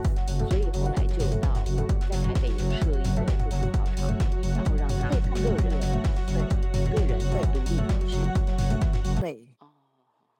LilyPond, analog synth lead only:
\new Staff \with { instrumentName = "Analog synth lead" } { \clef bass \time 4/4 \key fis \minor \tempo 4 = 130 e16 fis'16 fis16 a16 g16 fis'16 fis16 fis'16 fis16 fis16 fis16 a16 e16 fis'16 fis16 a16 | g16 fis'16 fis16 fis'16 fis16 fis16 fis16 a16 e16 fis'16 fis16 a16 g16 fis'16 fis16 fis'16 | fis16 fis16 fis16 a16 e16 fis'16 fis16 a16 g16 fis'16 fis16 fis'16 fis16 fis16 fis16 a16 | fis16 fis16 fis16 a16 e16 fis'16 fis16 a16 g16 fis'16 fis16 fis'16 fis16 fis16 fis16 a16 |
e16 fis'16 fis16 a16 g16 fis'16 fis16 fis'16 fis16 fis16 fis16 a16 e16 fis'16 fis16 a16 | }